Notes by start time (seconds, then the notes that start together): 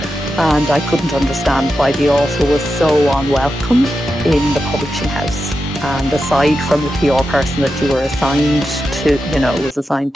Already playing: G2 D3 G3
0.02 G1 G2 D3 G3 D5, snare, ride
0.26 A1 G2 D3 G3, ride
0.41 snare
0.50 A#1 A#2 F3 A#3 A#5, kick, crash
0.75 G5, ride
0.99 A#1 A#5, snare, ride
1.20 A#1 F3 A#3 F5, kick, ride
1.46 A#1 F5, kick, ride
1.69 A#1 D5, kick, ride
1.92 G1 A#2 F3 A#3, snare, ride
2.17 A#1 A#2 F3 A#3 C5, ride
2.39 A#1 A#2 F3 A#3, kick, ride
2.54 snare
2.65 A#1, ride
2.89 F2, snare, ride
3.12 A#1 A#2 F3 A#3, kick, ride
3.36 A#1, kick, ride
3.60 A#1, kick, ride
3.84 A#1 A#2 F3 A#3 D5, snare
4.07 A#2 F3 A#3, mid tom
4.20 floor tom
4.32 G1 G2 D3 G3 A#5, kick, crash
4.45 snare
4.55 G5, ride
4.79 G1 A#5, snare, ride
4.99 D5
5.04 G1 G2 D3 G3 F5, kick, ride
5.28 G1, kick, ride
5.51 G1, kick, ride
5.74 F1 G2 F5, snare, ride
5.98 F1 F2 C3 F3 F5, kick, ride
6.12 snare
6.22 F1 C6, ride
6.36 snare
6.45 F1 A5, ride
6.69 C2 F2 C3 C6, snare, ride
6.73 F3
6.93 F1 G5, kick, ride
7.19 F1, kick, ride
7.42 F1 F2 C3 F3, kick, ride
7.64 F1 F2 C3 F3 C5, snare, ride
7.89 B1 G5, ride
8.03 snare
8.13 C2 C3 G3 C4, kick, crash
8.27 snare
8.39 E5, ride
8.61 C2, snare, ride
8.85 C2 C3 G3 C4 D5, kick, ride
9.09 C2, kick, ride
9.33 C2, kick, ride
9.55 A#1 C3 G3 C4, snare, ride
9.60 C5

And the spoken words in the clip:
And I couldn't understand why the author was so unwelcome in the publishing house. And aside from the PR person that you were assigned to, you know, was assigned